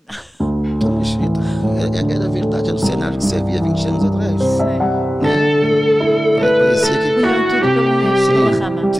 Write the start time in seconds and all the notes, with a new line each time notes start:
0.40 D2
0.81 A2
1.21 E3
1.63 A2
2.01 D3
2.41 A3
2.82 C2
3.22 G2
3.60 E3
4.01 G2
4.40 C3 C5
4.59 E5
4.80 G3 F#5
5.22 D3 A4
5.62 A3
6.00 E4
6.42 A3 B4
6.84 A4
7.23 E4 F#4
7.63 C3 G4
8.03 G3
8.42 E4
8.82 G3